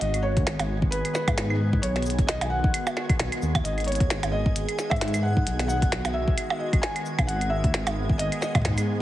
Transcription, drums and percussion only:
0.01 closed hi-hat
0.14 closed hi-hat, claves
0.37 kick, closed hi-hat
0.47 snare, closed hi-hat
0.59 closed hi-hat, percussion blips
0.82 kick
0.92 closed hi-hat
1.05 closed hi-hat, claves
1.15 snare, shaker
1.28 kick, closed hi-hat, percussion blips, claves
1.38 snare, closed hi-hat
1.50 claves
1.73 kick
1.83 closed hi-hat
1.96 snare, closed hi-hat
2.02 closed hi-hat, shaker
2.10 closed hi-hat
2.19 kick, closed hi-hat
2.29 snare, closed hi-hat
2.41 closed hi-hat, percussion blips
2.64 kick
2.74 closed hi-hat, claves
2.87 closed hi-hat, percussion blips
2.97 snare, claves
3.10 kick, closed hi-hat, claves
3.19 snare, closed hi-hat
3.32 closed hi-hat, claves
3.42 shaker
3.55 kick, closed hi-hat, percussion blips, claves
3.65 closed hi-hat
3.78 closed hi-hat, claves
3.80 closed hi-hat
3.84 closed hi-hat
3.88 closed hi-hat
3.92 closed hi-hat
3.95 closed hi-hat
4.00 kick, closed hi-hat
4.10 snare, closed hi-hat
4.23 closed hi-hat, percussion blips
4.46 kick
4.56 closed hi-hat
4.69 closed hi-hat, claves
4.79 snare, shaker
4.91 kick, closed hi-hat, percussion blips, claves
4.96 closed hi-hat
5.01 snare, closed hi-hat
5.08 closed hi-hat
5.14 closed hi-hat, claves, shaker
5.37 kick
5.47 closed hi-hat
5.59 snare, closed hi-hat
5.69 shaker
5.82 kick, closed hi-hat
5.92 snare, closed hi-hat
6.05 closed hi-hat, percussion blips
6.28 kick
6.38 closed hi-hat, claves
6.50 percussion blips
6.73 kick, closed hi-hat, claves
6.83 snare, closed hi-hat
6.96 closed hi-hat, claves
7.06 shaker
7.19 kick, closed hi-hat, percussion blips, claves
7.29 closed hi-hat
7.41 closed hi-hat, claves
7.64 kick, closed hi-hat
7.74 snare, closed hi-hat
7.87 closed hi-hat, percussion blips
8.10 kick
8.19 closed hi-hat
8.32 closed hi-hat, claves
8.42 snare, shaker
8.55 kick, closed hi-hat, percussion blips, claves
8.57 kick
8.62 kick, snare, closed hi-hat
8.65 kick
8.69 kick
8.73 kick
8.78 closed hi-hat, claves, shaker

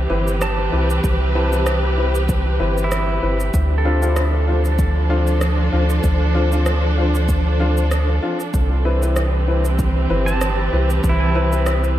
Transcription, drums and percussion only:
0.28 shaker
0.41 cross-stick, shaker
0.90 shaker
1.04 kick, shaker
1.53 shaker
1.66 cross-stick, shaker
2.15 shaker
2.29 kick, shaker
2.78 shaker
2.92 cross-stick, shaker
3.40 shaker
3.54 kick, shaker
4.02 shaker
4.16 cross-stick, shaker
4.65 shaker
4.79 kick, shaker
5.27 shaker
5.41 cross-stick, shaker
5.90 shaker
6.04 kick, shaker
6.52 shaker
6.66 cross-stick, shaker
7.15 shaker
7.29 kick, shaker
7.77 shaker
7.91 cross-stick, shaker
8.40 shaker
8.54 kick, shaker
9.03 shaker
9.16 cross-stick, shaker
9.65 shaker
9.79 kick, shaker
10.28 shaker
10.41 cross-stick, shaker
10.90 shaker
11.04 kick, shaker
11.52 shaker
11.66 cross-stick, shaker
11.84 shaker

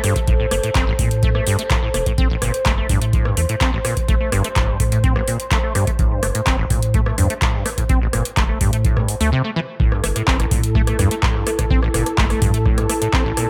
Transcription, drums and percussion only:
0.04 cross-stick, open hi-hat
0.16 kick, closed hi-hat
0.28 kick, closed hi-hat
0.51 cross-stick, open hi-hat
0.63 closed hi-hat
0.75 kick, clap, closed hi-hat
0.99 kick, open hi-hat
1.11 closed hi-hat
1.23 kick, closed hi-hat
1.35 cross-stick
1.47 open hi-hat
1.59 closed hi-hat
1.70 kick, clap, closed hi-hat
1.94 cross-stick, open hi-hat
2.06 kick, closed hi-hat
2.18 kick, closed hi-hat
2.42 cross-stick, open hi-hat
2.54 closed hi-hat
2.66 kick, clap, closed hi-hat
2.89 kick, open hi-hat
3.02 closed hi-hat
3.13 kick, closed hi-hat
3.25 cross-stick
3.37 open hi-hat
3.49 closed hi-hat
3.61 kick, clap, closed hi-hat
3.85 cross-stick, open hi-hat
3.97 kick, closed hi-hat
4.09 kick, closed hi-hat
4.32 cross-stick, open hi-hat
4.44 closed hi-hat
4.56 kick, clap, closed hi-hat
4.80 kick, open hi-hat
4.92 closed hi-hat
5.04 kick, closed hi-hat
5.16 cross-stick
5.28 open hi-hat
5.40 closed hi-hat
5.51 kick, clap, closed hi-hat
5.75 cross-stick, open hi-hat
5.87 kick, closed hi-hat
5.99 kick, closed hi-hat
6.23 cross-stick, open hi-hat
6.35 closed hi-hat
6.47 kick, clap, closed hi-hat
6.70 kick, open hi-hat
6.83 closed hi-hat
6.94 kick, closed hi-hat
7.06 cross-stick
7.18 open hi-hat
7.30 closed hi-hat
7.42 kick, clap, closed hi-hat
7.66 cross-stick, open hi-hat
7.78 kick, closed hi-hat
7.89 kick, closed hi-hat
8.13 cross-stick, open hi-hat
8.25 closed hi-hat
8.37 kick, clap, closed hi-hat
8.61 kick, open hi-hat
8.73 closed hi-hat
8.85 kick, closed hi-hat
8.97 cross-stick
9.08 open hi-hat
9.21 open hi-hat
9.80 kick
9.92 cross-stick
10.04 cross-stick, open hi-hat
10.16 cross-stick, closed hi-hat
10.28 kick, clap
10.40 cross-stick, closed hi-hat
10.51 kick, open hi-hat
10.63 closed hi-hat
10.75 kick, cross-stick
10.87 cross-stick, closed hi-hat
10.99 cross-stick, open hi-hat
11.11 closed hi-hat
11.23 kick, cross-stick, clap
11.47 cross-stick, open hi-hat
11.59 kick, cross-stick, closed hi-hat
11.70 kick
11.83 cross-stick
11.94 cross-stick, open hi-hat
12.06 cross-stick, closed hi-hat
12.18 kick, clap
12.30 cross-stick, open hi-hat
12.42 kick, open hi-hat
12.54 closed hi-hat
12.66 kick, cross-stick
12.78 cross-stick, closed hi-hat
12.90 cross-stick, open hi-hat
13.02 closed hi-hat
13.13 kick, cross-stick, clap
13.37 cross-stick, open hi-hat

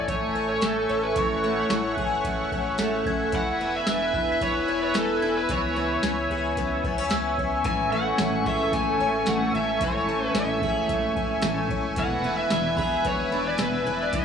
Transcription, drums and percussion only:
0.08 kick, closed hi-hat
0.61 snare, closed hi-hat, tambourine
1.16 kick, closed hi-hat
1.70 snare, closed hi-hat, tambourine
1.97 kick
2.24 kick, closed hi-hat
2.52 kick
2.78 snare, closed hi-hat, tambourine
3.06 kick
3.32 kick, closed hi-hat
3.87 snare, closed hi-hat, tambourine
4.14 kick
4.41 kick, closed hi-hat
4.94 snare, closed hi-hat, tambourine
5.49 kick, closed hi-hat
6.03 snare, closed hi-hat, tambourine
6.57 kick, closed hi-hat
6.84 kick
7.10 snare, closed hi-hat, tambourine
7.38 kick
7.64 kick, closed hi-hat
8.18 snare, closed hi-hat, tambourine
8.46 kick
8.73 kick, closed hi-hat
9.26 snare, closed hi-hat, tambourine
9.81 kick, closed hi-hat
10.35 snare, closed hi-hat, tambourine
10.62 kick
10.89 kick, closed hi-hat
11.16 kick
11.42 snare, closed hi-hat, tambourine
11.70 kick
11.96 kick, closed hi-hat
12.50 snare, closed hi-hat, tambourine
12.77 kick
13.05 kick, closed hi-hat
13.58 snare, closed hi-hat, tambourine
14.13 kick, closed hi-hat

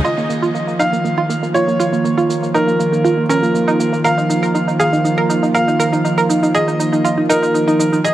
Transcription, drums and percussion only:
0.05 cabasa
0.18 cabasa
0.30 cabasa
0.43 cabasa
0.55 cabasa
0.68 cabasa
0.80 cabasa
0.93 cabasa
1.05 cabasa
1.30 cabasa
1.43 cabasa
1.55 cabasa
1.68 cabasa
1.80 cabasa
1.93 cabasa
2.05 cabasa
2.18 cabasa
2.30 cabasa
2.43 cabasa
2.55 cabasa
2.68 cabasa
2.80 cabasa
2.93 cabasa
3.05 cabasa
3.30 cabasa
3.43 cabasa
3.55 cabasa
3.68 cabasa
3.80 cabasa
3.93 cabasa
4.05 cabasa
4.18 cabasa
4.30 cabasa
4.43 cabasa
4.55 cabasa
4.68 cabasa
4.80 cabasa
4.93 cabasa
5.05 cabasa
5.30 cabasa
5.43 cabasa
5.55 cabasa
5.68 cabasa
5.80 cabasa
5.93 cabasa
6.05 cabasa
6.18 cabasa
6.30 cabasa
6.43 cabasa
6.55 cabasa
6.68 cabasa
6.80 cabasa
6.93 cabasa
7.05 cabasa
7.30 cabasa
7.43 cabasa
7.55 cabasa
7.68 cabasa
7.80 cabasa
7.93 cabasa
8.05 cabasa

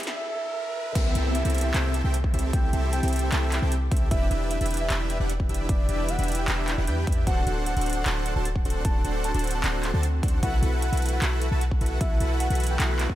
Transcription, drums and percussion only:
0.00 closed hi-hat
0.03 snare, closed hi-hat
0.95 kick, closed hi-hat, crash
1.15 closed hi-hat
1.35 closed hi-hat
1.45 closed hi-hat
1.50 closed hi-hat
1.55 closed hi-hat
1.58 closed hi-hat
1.61 closed hi-hat
1.74 clap, closed hi-hat
1.94 closed hi-hat
2.14 closed hi-hat
2.24 kick
2.34 closed hi-hat
2.39 closed hi-hat
2.53 kick, closed hi-hat
2.73 closed hi-hat
2.93 closed hi-hat
3.03 closed hi-hat
3.08 closed hi-hat
3.13 closed hi-hat
3.16 closed hi-hat
3.19 closed hi-hat
3.32 clap, closed hi-hat
3.52 clap, closed hi-hat
3.72 closed hi-hat
3.92 kick, closed hi-hat
3.97 closed hi-hat
4.11 kick, closed hi-hat
4.31 closed hi-hat
4.51 closed hi-hat
4.61 closed hi-hat
4.66 closed hi-hat
4.71 closed hi-hat
4.74 closed hi-hat
4.77 closed hi-hat
4.90 clap, closed hi-hat
5.10 closed hi-hat
5.30 closed hi-hat
5.40 kick
5.49 closed hi-hat
5.54 closed hi-hat
5.69 kick, closed hi-hat
5.89 closed hi-hat
6.09 closed hi-hat
6.19 closed hi-hat
6.24 closed hi-hat
6.28 closed hi-hat
6.32 closed hi-hat
6.35 closed hi-hat
6.48 clap, closed hi-hat
6.68 clap, closed hi-hat
6.87 closed hi-hat
7.07 kick, closed hi-hat
7.12 closed hi-hat
7.27 kick, closed hi-hat
7.47 closed hi-hat
7.66 closed hi-hat
7.77 closed hi-hat
7.81 closed hi-hat
7.86 closed hi-hat
7.90 closed hi-hat
7.93 closed hi-hat
8.06 clap, closed hi-hat
8.26 closed hi-hat
8.45 closed hi-hat
8.56 kick
8.65 closed hi-hat
8.70 closed hi-hat
8.85 kick, closed hi-hat
9.05 closed hi-hat
9.24 closed hi-hat
9.34 closed hi-hat
9.39 closed hi-hat
9.44 closed hi-hat
9.47 closed hi-hat
9.51 closed hi-hat
9.64 clap, closed hi-hat
9.83 clap, closed hi-hat
10.03 closed hi-hat
10.23 kick, closed hi-hat
10.28 closed hi-hat
10.43 kick, closed hi-hat
10.63 closed hi-hat
10.82 closed hi-hat
10.93 closed hi-hat
10.97 closed hi-hat
11.02 closed hi-hat
11.06 closed hi-hat
11.09 closed hi-hat
11.22 clap, closed hi-hat
11.42 closed hi-hat
11.61 closed hi-hat
11.71 kick
11.81 closed hi-hat
11.86 closed hi-hat
12.01 kick, closed hi-hat
12.20 closed hi-hat
12.40 closed hi-hat
12.50 closed hi-hat
12.55 closed hi-hat
12.60 closed hi-hat
12.64 closed hi-hat
12.67 closed hi-hat
12.80 clap, closed hi-hat
12.99 clap, closed hi-hat
13.10 kick

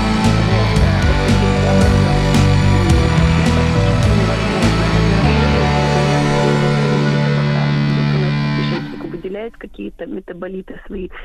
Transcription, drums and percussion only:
0.24 snare, open hi-hat
0.76 kick, open hi-hat
1.03 kick, snare
1.28 snare, open hi-hat
1.81 kick, open hi-hat
2.34 snare, open hi-hat
2.90 kick, open hi-hat
3.18 kick
3.46 snare, open hi-hat
4.03 kick, open hi-hat
4.17 snare
4.62 snare, open hi-hat

